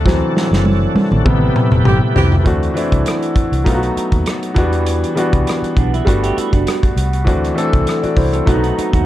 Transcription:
Already playing: D2 C3 D3 A3 F#4 A4
0.05 E3 F#3 C4, kick, snare
0.37 snare
0.51 F#1, snare
0.65 high tom
0.95 muted fingered electric bass stroke, high tom
1.11 A1, mid tom
1.25 A1 C3 E3 G3 B3 G4 B4, kick, mid tom
1.56 mid tom
1.71 E1, mid tom
1.85 G1 E3 C4 G4, mid tom
2.15 C2 E3 C4 G4, floor tom
2.32 floor tom
2.44 D2 E3 A3 C4 D4 F#4, kick, closed hi-hat
2.63 closed hi-hat
2.74 E3 A3 C4 D4 E4, closed hi-hat
2.92 C2, kick, closed hi-hat
3.06 cross-stick, closed hi-hat
3.22 closed hi-hat
3.36 muted fingered electric bass stroke, kick, closed hi-hat
3.52 C2, closed hi-hat
3.64 B1 F#3 A3 B3 D#4 F4, kick, closed hi-hat
3.74 F#4
3.83 closed hi-hat
3.96 muted fingered electric bass stroke, closed hi-hat
4.12 D#2, kick, closed hi-hat
4.26 cross-stick, closed hi-hat
4.43 closed hi-hat
4.54 E2 E3 F#3 B3 D4 F#4, kick, closed hi-hat
4.62 G3
4.73 closed hi-hat
4.86 closed hi-hat
5.04 closed hi-hat
5.15 E3 G3 B3 D4 F#4, closed hi-hat
5.33 C2, kick, closed hi-hat
5.47 cross-stick, closed hi-hat
5.62 muted fingered electric bass stroke, closed hi-hat
5.77 B1 B3 D4, kick, closed hi-hat
5.94 E4, closed hi-hat
6.05 G1 G3 A3 B3 D4 F#4, kick, closed hi-hat
6.23 E4 G4, closed hi-hat
6.36 E4, muted fingered electric bass stroke, closed hi-hat
6.53 F#1 D4 F#4, kick, closed hi-hat
6.67 cross-stick, closed hi-hat
6.83 kick, closed hi-hat
6.96 C2, closed hi-hat
7.13 closed hi-hat
7.24 D2 E3 A3 C4 D4 F#4, kick, closed hi-hat
7.44 cross-stick, closed hi-hat
7.54 E3 A3 C4 D4 A4, closed hi-hat
7.73 C2, kick, closed hi-hat
7.87 cross-stick, closed hi-hat
8.03 F#4 D5, muted fingered electric bass stroke, closed hi-hat
8.16 C2 E4 C5, kick, open hi-hat
8.33 C4 A4, closed hi-hat
8.45 B1 F#3 A3 B3 D4 D#4 F#4, kick, closed hi-hat
8.54 D#4
8.63 B3, closed hi-hat
8.77 B3 D#4, muted fingered electric bass stroke, closed hi-hat
8.93 D#2 D#4 F#4, kick, closed hi-hat

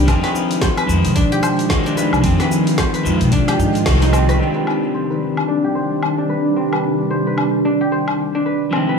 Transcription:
Already playing: D4 G4 B4
0.06 F2 D#3 F3 G#3 C4 D#4 G#4, kick, open hi-hat, low woodblock, shaker
0.24 B4, snare, open hi-hat
0.36 shaker
0.51 open hi-hat, shaker
0.61 C5, kick, snare, open hi-hat, shaker
0.78 B4, open hi-hat, low woodblock, shaker
0.87 F2 D#3 F3 C5, shaker
0.91 G#3
1.05 B2, open hi-hat, shaker
1.16 D4, kick, open hi-hat, shaker
1.32 G4, shaker
1.43 C5, low woodblock, shaker
1.59 open hi-hat, shaker
1.69 D#3 F3 G#3 C5, kick, snare, open hi-hat, shaker
1.86 D4, shaker
1.97 B4, shaker
2.13 C2, low woodblock, shaker
2.22 F2 D#3 F3 C4 F4, kick, open hi-hat, shaker
2.26 G#4
2.40 B4, snare, open hi-hat, shaker
2.52 shaker
2.67 open hi-hat, shaker
2.78 C5, kick, snare, open hi-hat, low woodblock, shaker
2.94 B4, open hi-hat, shaker
3.03 F2 D#3 F3 G#3 C5, shaker
3.21 B2, open hi-hat, shaker
3.32 D4, kick, open hi-hat, shaker
3.48 G4, snare, open hi-hat, low woodblock, shaker
3.59 G#2 D#4, shaker
3.75 open hi-hat, shaker
3.85 C2 D#3 F3 G#3 C5, kick, snare, open hi-hat, shaker
4.02 D#4, open hi-hat, shaker
4.13 C4, cross-stick, low woodblock, shaker
4.29 B4, cross-stick, open hi-hat, shaker
4.38 C3 D#3 G3 C4 D4
4.42 G4
4.56 B4
4.67 low woodblock
4.94 C5
5.10 B4
5.37 low woodblock
5.48 D4
5.64 G4
5.75 C5
6.03 low woodblock
6.18 D4
6.29 B4
6.56 C4
6.73 B4, low woodblock
7.10 C5
7.27 B4
7.38 low woodblock
7.65 D4
7.81 G4
7.92 C5
8.08 low woodblock
8.35 D4
8.46 B4
8.71 C3 D#3 F3 G#3 C4, low woodblock
8.89 B4

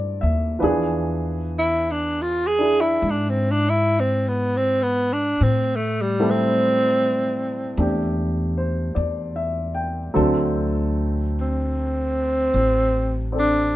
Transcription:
Already playing: G2 F3 G3 A3 D4 E4 F4 G4 A4 C5 D5
0.21 D#2 E5
0.59 E2 E3 F3 D4 B4
0.64 G#4
1.59 E4
1.91 D4
2.22 F4
2.47 G#4
2.59 D4 E4 G#4
2.81 E4
3.02 G#2
3.10 D4
3.30 C4
3.51 D4
3.69 E4
4.00 C4
4.28 B3
4.57 C4
4.83 B3
5.13 D4
5.41 A2 C4
5.76 A3
6.02 G3
6.20 G3 A3 C4 E4 A4
6.30 C4
7.77 E2 A3 D4 G4
8.58 C5
8.95 E2 D5
9.36 E5
9.74 G5
10.14 D2 D3 F#3 A3 C4 A4
11.41 C4
12.54 A1
13.32 C4 A4 D5
13.39 D4

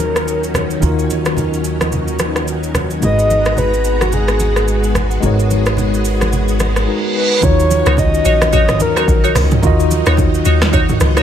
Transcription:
Already playing: D#2 D#3 F#3 C#4 D#4 F4 F#4 A#4 C#5
0.00 high conga
0.16 cross-stick, shaker
0.28 shaker
0.44 shaker
0.54 cross-stick, high conga, low conga, shaker
0.70 shaker
0.80 D#2 D#3 D#4 F4, low conga, shaker
0.84 F#4 A#4
0.99 shaker
1.10 high conga, shaker
1.25 cross-stick, shaker
1.37 low conga, shaker
1.54 shaker
1.64 shaker
1.81 cross-stick, high conga, shaker
1.92 low conga, shaker
2.08 shaker
2.19 cross-stick, high conga, shaker
2.36 cross-stick, shaker
2.48 shaker
2.63 shaker
2.75 cross-stick, high conga, low conga, shaker
2.90 shaker
3.00 G#1 G#3 B3 D#4 F#4 D#5 A#5, low conga, shaker
3.05 G#4 B4
3.19 shaker
3.30 high conga, shaker
3.45 cross-stick, shaker
3.57 B4, low conga, shaker
3.74 shaker
3.84 shaker
4.01 F#4, cross-stick, high conga, shaker
4.12 G#4, low conga, shaker
4.28 cross-stick, shaker
4.40 high conga, shaker
4.56 cross-stick, shaker
4.68 shaker
4.84 shaker
4.95 cross-stick, high conga, low conga, shaker
5.11 shaker
5.20 G#1 G#3 D#4 F#4 G#4, low conga, shaker
5.25 A#4 C#5
5.39 shaker
5.51 high conga, shaker
5.66 cross-stick, shaker
5.77 low conga, shaker
5.94 shaker
6.05 shaker
6.21 cross-stick, high conga, shaker
6.33 reverse cymbal, low conga, shaker
6.48 shaker
6.60 cross-stick, high conga, shaker
6.76 cross-stick, shaker
6.87 G#3 D#4 F#4 A#4 B4
7.16 B4
7.40 D#2 D#3 F#3 C#4 D#4 F4 C#5, kick, low conga, shaker
7.45 F#4 C#5
7.60 shaker
7.71 high conga, shaker
7.86 C#2 D#4 F#4 C#5, cross-stick, shaker
7.97 D#5, kick, low conga, shaker
8.14 shaker
8.25 A#1 D#4 F#4 C#5, shaker
8.42 cross-stick, high conga, shaker
8.53 D#4 F#4 C#5 D#5, kick, low conga, shaker
8.69 cross-stick, mid tom, shaker
8.80 D#2 A#4, high conga, shaker
8.96 D#4 F#4 C#5, cross-stick, shaker
9.08 A#1, kick, shaker
9.24 D#4 F#4 C#5, shaker
9.35 C#2, cross-stick, open hi-hat, high conga, low conga, shaker
9.51 mid tom, shaker
9.61 D#2 D#3 D#4 F4, kick, low conga, shaker
9.65 F#4 D#5
9.80 shaker
9.91 high conga, shaker
10.06 D#2 D#4 F#4 C#5, cross-stick, shaker
10.17 kick, low conga, shaker
10.34 shaker
10.45 D#2 D#4 F#4 C#5, shaker
10.62 cross-stick, snare, high conga, shaker
10.73 D#4 F#4 C#5, kick, low conga, shaker
10.89 mid tom, shaker
11.00 C#2, cross-stick, high conga, shaker
11.17 D#4 F#4 C#5, cross-stick, shaker

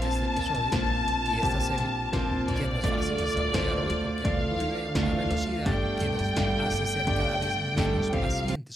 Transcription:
Already playing: A#1 A#2 A#3 C4 F4 C5
0.01 A#3 C4 F4 A#4 A5, closed hi-hat
0.36 C4 F4 A#4, closed hi-hat, floor tom
0.55 A#1, closed hi-hat
0.71 A#1 A#3 C4 F4 A#4 C5, kick, snare, closed hi-hat
1.06 A#1 C4 F4 A#4, closed hi-hat
1.26 closed hi-hat
1.42 A#1 A#3 C4 F4 G4 A#4, kick, closed hi-hat
1.77 A#1 C4 F4 A#4, closed hi-hat
2.12 A#1 A#3 C4 F4 A#4 C5, kick, snare, closed hi-hat
2.31 floor tom
2.47 A#1 C4 F4 A#4 D5, closed hi-hat, floor tom
2.83 D2 D3 A3 D4 F4 A4 D5, kick, closed hi-hat
3.18 D4 F4 A4, closed hi-hat, floor tom
3.36 D2, closed hi-hat
3.53 D2 D3 A3 D4 F4 A4 C5, kick, snare, closed hi-hat
3.89 D2 D4 F4 A4, closed hi-hat
4.24 D2 A3 D4 F4 A4 D5 F5, kick, closed hi-hat
4.59 D2 D4 F4 A4, closed hi-hat
4.95 D2 D3 A3 D4 F4 A4 D5 F5, kick, snare, closed hi-hat
5.03 F5
5.13 floor tom
5.30 D2 D4 F4 A4, closed hi-hat
5.65 G1 G2 G3 A3 D4 G4 A4 D5 G5, kick, closed hi-hat
6.00 D4 G4 A4, closed hi-hat, floor tom
6.18 G1, closed hi-hat
6.36 G1 G3 A3 D4 G4 A4 F5, kick, snare, closed hi-hat
6.71 G1 D4 G4 A4, closed hi-hat
7.06 G1 G3 A3 D4 G4 A4 D5, kick, closed hi-hat
7.41 G1 D4 G4 A4, closed hi-hat
7.77 G1 G3 A3 D4 G4 A4, kick, snare, closed hi-hat
7.95 floor tom
8.12 C2 C3 G3 C4 F4 G4 C5 F5, kick, closed hi-hat
8.48 C3 F3 G3 C4 F4 C5, closed hi-hat

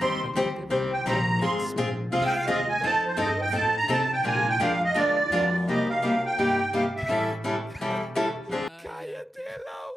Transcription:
0.00 D#2 D#3 G3 C4 G4 C5 C6
0.34 D2 D#3 G3 C4 G4 C5
0.70 C2 D#3 G3 C4 G4 C5
0.93 G5
1.06 A#1 D#3 G3 C4 G4 C5 A#5
1.40 G#1 G#3 C4 F4 G#4 C6
1.76 A#1 G#3 C4 F4 G#4
2.12 C2 G#3 C4 F4 G#4 F5
2.25 G5
2.36 F5
2.47 D#2 G#3 C4 F4 G#4 D#5
2.68 G#5
2.82 F2 F3 C4 D#4 A4 A5
3.06 C5
3.17 G2 F3 C4 D#4 A4
3.21 D#5
3.42 G5
3.52 A2 F3 C4 D#4 A4 A5
3.77 A#5
3.88 C3 F3 C4 D#4 A4 A5
4.13 G5
4.24 A#2 F3 G#3 D4 F4 A#4 G#5
4.49 G5
4.59 F2 F3 G#3 D4 F4 A#4 F5
4.84 D#5
4.94 D2 F3 G#3 D4 F4 A#4 D5
5.30 F2 F3 G#3 D4 F4 A#4
5.66 C2 C3 G3 A#3 D#4 G4 D#5
5.90 F5
6.02 C3 G3 A#3 D#4 G4
6.26 G5
6.38 G2 C3 G3 A#3 D#4 G4
6.73 C3 G3 A#3 D#4 G4 F5
6.96 E5
7.08 A1 E3 G3 C#4 E4 A4
7.44 E3 G3 C#4 E4 A4
7.79 E1 E3 G3 C#4 E4 A4
8.15 E3 G3 C#4 E4 A4
8.49 D2 D3 F3 C4 D4 G#4

